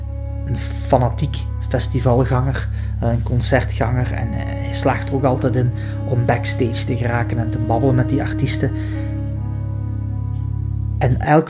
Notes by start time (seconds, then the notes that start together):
Already playing: C#2 G#2
0.05 C#4
0.99 B3
3.79 C#4
5.19 D#4
5.65 C#4
7.06 D#4
8.94 C#4
9.41 B3